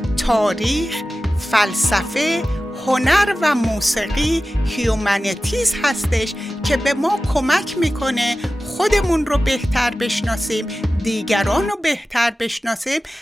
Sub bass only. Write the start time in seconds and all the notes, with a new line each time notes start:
0.04 G#1
1.24 D#2
2.44 G#1
4.10 D#1
4.54 G#1
4.84 G#1
6.04 D#2
7.24 G#1
8.90 D#1
9.34 G#1
9.64 G#1
10.84 D#2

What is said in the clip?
تاریخ، فلسفه، هنر و موسیقی humanities هستش که به ما کمک می‌کنه خودمون رو بهتر بشناسیم دیگران رو بهتر بشناسیم